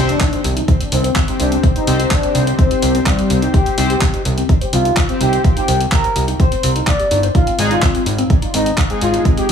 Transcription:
Already playing: C2 C4 G4 C5, impact
0.09 C4 D4, closed hi-hat
0.20 D#4, kick, clap, closed hi-hat
0.33 C5, closed hi-hat
0.44 C2 C4, open hi-hat
0.57 D#4, closed hi-hat
0.68 C5, kick, closed hi-hat
0.81 C4, closed hi-hat
0.92 C2 C4 D#4, open hi-hat
1.04 C5, closed hi-hat
1.16 C4, kick, clap, closed hi-hat
1.28 C4 D#4 G4 C5, closed hi-hat
1.40 C2 D4 C5, open hi-hat
1.52 C4, closed hi-hat
1.63 D#4, kick, closed hi-hat
1.76 D#4 C5, closed hi-hat
1.87 C2 C4 G4 C5, open hi-hat
2.00 D#4, closed hi-hat
2.11 D4 C5, kick, clap, closed hi-hat
2.23 C4, closed hi-hat
2.35 C2 D#4, open hi-hat
2.47 C5, closed hi-hat
2.59 C4, kick, closed hi-hat
2.71 D#4, closed hi-hat
2.82 C2 C5, open hi-hat
2.95 C4, closed hi-hat
3.06 G3, kick, clap, closed hi-hat
3.19 C5, closed hi-hat
3.30 C2 C4, open hi-hat
3.42 D#4, closed hi-hat
3.54 G4 C5, kick, closed hi-hat
3.66 C4, closed hi-hat
3.78 C2 C4 D#4 G4 C5, open hi-hat
3.90 G4 C5, closed hi-hat
4.01 C4, kick, clap, closed hi-hat
4.14 D#4, closed hi-hat
4.25 C2 C5, open hi-hat
4.38 C4, closed hi-hat
4.49 D#4, kick, closed hi-hat
4.61 C5, closed hi-hat
4.73 C2 C4 F4, open hi-hat
4.85 D#4, closed hi-hat
4.97 C5, kick, clap, closed hi-hat
5.09 C4 G4 C5, closed hi-hat
5.21 C2 D#4 G4, open hi-hat
5.33 C5, closed hi-hat
5.44 C4, kick, closed hi-hat
5.57 D#4 G4, closed hi-hat
5.68 C2 C5, open hi-hat
5.80 C4, closed hi-hat
5.92 D#4 A#4, kick, clap, closed hi-hat
6.04 C5, closed hi-hat
6.16 C2 C4, open hi-hat
6.28 D#4, closed hi-hat
6.40 C5, kick, closed hi-hat
6.52 C4, closed hi-hat
6.63 C2 C4, open hi-hat
6.76 D#4, closed hi-hat
6.87 A#3 D5, kick, clap, closed hi-hat
7.00 G4, closed hi-hat
7.11 G1 D#4, open hi-hat
7.23 C5, closed hi-hat
7.35 D#4 F4, kick, closed hi-hat
7.47 C4, closed hi-hat
7.59 G#1 G#3 C4 D#4 G#4, open hi-hat
7.71 D#4 F4, closed hi-hat
7.82 C4, kick, clap, closed hi-hat
7.95 C4, closed hi-hat
8.06 G#1 D#4, open hi-hat
8.18 C4, closed hi-hat
8.30 C4, kick, closed hi-hat
8.42 D#4, closed hi-hat
8.54 G#1 C4 D#4, open hi-hat
8.66 C4, closed hi-hat
8.78 D#4, kick, clap, closed hi-hat
8.90 G#3 C4 D#4 G#4, closed hi-hat
9.01 G#1 C4 F4, open hi-hat
9.14 D#4, closed hi-hat
9.25 C4, kick, closed hi-hat
9.37 C4 G4, closed hi-hat

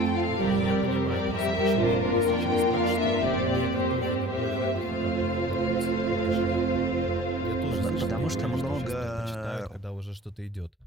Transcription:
Already playing: F2 A3 C4 F4 A4 G5
0.16 A3 C4 F4 A4 F5
0.39 F1 F2 G3 C4 G4 A#4 D5
0.63 G3 C4 G4 A#4
0.85 F2 G3 C4 G4 A#4 C5
1.09 G3 C4 G4 A#4 D5
1.32 F2 G3 C4 G4 A#4 E5
1.56 G3 C4 G4 A#4
1.79 F1 F2 A#3 D4 F4 A#4 C5
2.02 A#3 D4 F4 A#4
2.25 F2 A#3 D4 F4 A#4 G5
2.50 A#3 D4 F4 A#4
2.74 F2 A#3 D4 F4 A#4 F5
2.97 A#3 D4 F4 A#4 E5
3.23 F1 F2 A#3 C4 G4 C5 D5
3.49 A#3 C4 G4 C5
3.74 F2 A#3 C4 G4 C5
4.01 A#3 C4 G4 C5 D5
4.28 F2 A#3 C4 G4 C5 E5
4.55 A#3 C4 G4 C5
4.84 F1 F2 A3 C4 F4 C5 F5

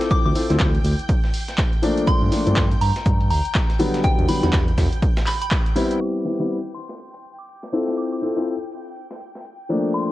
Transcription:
Already playing: C4 E4 F4 A4 G5 G6
0.01 snare, closed hi-hat
0.11 D6, kick, closed hi-hat, shaker
0.25 D2 D6
0.35 C4 E4 F4 A4, open hi-hat, shaker
0.49 D2 C4 E4 F4 A4, snare, closed hi-hat
0.60 D2, kick, snare, clap, closed hi-hat, shaker
0.75 closed hi-hat
0.84 D2, open hi-hat, shaker
0.99 closed hi-hat
1.09 kick, closed hi-hat, shaker
1.24 snare
1.34 open hi-hat, shaker
1.48 snare, closed hi-hat
1.58 kick, snare, clap, closed hi-hat, shaker
1.73 closed hi-hat
1.82 F3 A3 A#3 D4, open hi-hat, shaker
1.97 closed hi-hat
2.07 C6, kick, closed hi-hat, shaker
2.22 G1
2.31 F3 A3 A#3 D4, snare, open hi-hat, shaker
2.46 G1 F3 A3 A#3 D4, closed hi-hat
2.56 G1, kick, snare, clap, closed hi-hat, shaker
2.71 closed hi-hat
2.81 G1 A#5, open hi-hat, shaker
2.96 snare, closed hi-hat
3.06 G1, kick, closed hi-hat, shaker
3.20 closed hi-hat
3.30 D1 A#5, open hi-hat, shaker
3.45 closed hi-hat
3.55 kick, snare, clap, closed hi-hat, shaker
3.69 snare, closed hi-hat
3.79 D3 F#3 G3 B3, open hi-hat, shaker
3.94 snare, closed hi-hat
4.04 G5, kick, closed hi-hat, shaker
4.19 E1, closed hi-hat
4.28 D3 F#3 G3 B3 B5, open hi-hat, shaker
4.43 E1 D3 F#3 G3 B3 B5, snare, closed hi-hat
4.53 E1, kick, snare, clap, closed hi-hat, shaker
4.68 closed hi-hat
4.78 E1, kick, snare, open hi-hat, shaker
4.93 closed hi-hat
5.02 kick, closed hi-hat, shaker
5.17 snare, shaker
5.27 B5, clap, open hi-hat
5.42 B5, closed hi-hat, shaker
5.51 kick, snare, clap, closed hi-hat, shaker
5.66 closed hi-hat
5.76 G3 B3 C4 E4, open hi-hat, shaker
5.91 closed hi-hat
6.01 G5 D6 G6, shaker
6.25 G3 B3 C4 E4, snare, shaker
6.40 G3 B3 C4 E4
6.50 shaker
6.75 C6, shaker
6.89 snare
6.99 shaker
7.14 closed hi-hat
7.24 shaker
7.39 D6
7.48 shaker
7.63 snare
7.72 C4 E4 F4 A4, shaker
7.88 snare
7.97 D6, shaker
8.12 D6
8.22 C4 E4 F4 A4, shaker
8.36 C4 E4 F4 A4, snare, shaker
8.47 shaker
8.62 shaker
8.71 shaker
8.87 shaker
8.96 shaker
9.11 snare, shaker
9.20 shaker
9.35 snare, shaker
9.45 shaker
9.69 F3 A3 A#3 D4, shaker
9.85 shaker
9.94 C6, shaker

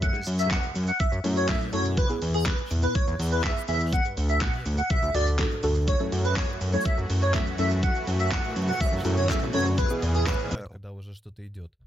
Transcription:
Already playing: F#3 A3 C#4 E4 A4
0.02 F#5, kick, closed hi-hat, shaker
0.14 shaker
0.27 F#2, open hi-hat, shaker
0.39 E5, shaker
0.51 F#5, kick, snare, clap, shaker
0.63 shaker
0.75 F#2, open hi-hat, shaker
0.87 F#5, shaker
1.00 E5, kick, closed hi-hat, shaker
1.12 F#2, shaker
1.24 F#2 F#3 A3 C#4 E4 A4, open hi-hat, shaker
1.36 C#5, shaker
1.48 F#3 A3 C#4 E4 A4 E5, kick, snare, clap, closed hi-hat, shaker
1.61 shaker
1.73 F#2 F#3 A3 C#4 E4 A4 C#5, open hi-hat, shaker
1.85 shaker
1.97 B4, kick, closed hi-hat, shaker
2.09 B3 E4 G#4, shaker
2.22 E2, open hi-hat, shaker
2.34 G#4, shaker
2.46 B4, kick, snare, clap, closed hi-hat, shaker
2.58 shaker
2.71 E2, open hi-hat, shaker
2.82 B3 E4 B4, shaker
2.95 C#5, kick, closed hi-hat, shaker
3.07 E2, shaker
3.19 E2, open hi-hat, shaker
3.32 B4, shaker
3.43 B3 E4 G#4 E5, kick, snare, clap, closed hi-hat, shaker
3.56 shaker
3.68 E2 B3 E4 G#4 E5, open hi-hat, shaker
3.80 shaker
3.93 F#5, kick, closed hi-hat, shaker
4.05 shaker
4.17 D2, open hi-hat, shaker
4.29 E5, shaker
4.41 F#5, kick, snare, clap, closed hi-hat, shaker
4.53 shaker
4.66 D2, open hi-hat, shaker
4.78 F#5, shaker
4.90 E5, kick, closed hi-hat, shaker
5.02 D2, shaker
5.14 D2 D4 F#4 A4 D5, open hi-hat, shaker
5.27 shaker
5.39 D4 F#4 A4, kick, snare, clap, closed hi-hat, shaker
5.51 shaker
5.63 D2 D4 F#4 A4, open hi-hat, shaker
5.75 shaker
5.88 E3 A3 F#4 C#5, kick, closed hi-hat, shaker
6.00 F#3 A3 C#4 E4 A4, shaker
6.12 F#2, open hi-hat, shaker
6.24 B4, shaker
6.36 C#5, kick, snare, clap, closed hi-hat, shaker
6.49 shaker
6.61 F#2, open hi-hat, shaker
6.73 F#3 A3 C#4 E4 A4 C#5, shaker
6.85 E5, kick, closed hi-hat, shaker
6.98 F#2, shaker
7.10 F#2, open hi-hat, shaker
7.22 C#5, shaker
7.34 F#3 A3 C#4 E4 A4 E5, kick, snare, clap, closed hi-hat, shaker
7.47 shaker
7.58 F#2 F#3 A3 C#4 E4 A4 E5, open hi-hat, shaker
7.71 shaker
7.83 F#5, kick, closed hi-hat, shaker
7.95 shaker
8.07 F#2, open hi-hat, shaker
8.20 E5, shaker
8.31 F#5, kick, snare, clap, closed hi-hat, shaker
8.44 shaker
8.56 F#2, open hi-hat, shaker
8.68 F#5, shaker
8.80 E5, kick, closed hi-hat, shaker
8.93 F#2, shaker
9.05 F#2 F#3 A3 C#4 E4 A4, open hi-hat, shaker
9.17 C#5, shaker
9.29 F#3 A3 C#4 E4 A4 E5, kick, snare, clap, closed hi-hat, shaker
9.42 shaker
9.53 F#2 F#3 A3 C#4 E4 A4 C#5, open hi-hat, shaker
9.65 shaker
9.78 B3 G#4 B4, kick, closed hi-hat, shaker
9.90 B3 E4 G#4, shaker
10.02 E2, open hi-hat, shaker
10.14 G#4, shaker
10.26 B4, kick, snare, clap, closed hi-hat, shaker
10.39 shaker
10.51 E2, open hi-hat, shaker

